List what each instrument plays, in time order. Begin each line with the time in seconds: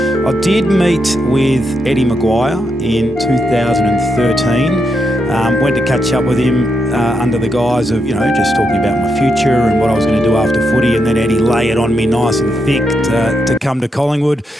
Already playing: cello D2, clarinet C5
0.14 kalimba G4, clarinet A4
0.40 kalimba F4
0.65 clarinet G4, kalimba A4
0.90 kalimba D4, clarinet F4
1.15 kalimba F4
1.41 kalimba D4
1.66 kalimba C4
1.91 kalimba F4
2.17 kalimba F4
2.42 kalimba G4
2.67 kalimba F4
2.92 kalimba A4
3.16 cello C2, kalimba D#4, clarinet F5
3.43 kalimba G4
3.67 kalimba D#4
3.92 kalimba C4
4.18 kalimba D#4, clarinet D#5
4.43 kalimba D#4
4.68 kalimba F4, clarinet D5
4.93 kalimba D#4, clarinet C5
5.18 kalimba G4, clarinet A#4
5.43 kalimba D#4, clarinet C5
5.69 kalimba G4
5.94 kalimba D#4, clarinet A4
6.19 kalimba C4
6.44 kalimba D#4, clarinet G4
6.69 kalimba D#4
6.94 kalimba F4
7.19 kalimba D#4
7.45 kalimba G4
7.69 cello D2, kalimba D4
7.95 kalimba F4
8.20 kalimba D4, celesta C5, clarinet G5
8.39 celesta F5
8.45 kalimba C4
8.56 celesta G5
8.69 kalimba F4, clarinet F5
8.96 kalimba F4
9.18 kalimba G4, clarinet F5
9.46 kalimba F4
9.71 kalimba A4
9.95 kalimba D4, clarinet D5
10.21 kalimba F4, celesta A4
10.44 kalimba D4, clarinet C5
10.72 kalimba C4
10.94 kalimba F4, clarinet A4
11.23 kalimba F4
11.47 kalimba G4
11.73 kalimba F4
11.98 kalimba A4
12.22 cello C2, kalimba D#4, celesta G4, clarinet G4
12.48 kalimba G4
12.73 kalimba D#4, clarinet C5
12.86 clarinet A#4
12.99 kalimba C4
13.24 kalimba D#4, clarinet C5
13.49 kalimba D#4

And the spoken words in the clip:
I did meet with Eddie McGuire in 2013. Um, went to catch up with him uh, under the guise of, you know, just talking about my future and what I was going to do after footy. And then Eddie lay it on me nice and thick to, to come to Collingwood,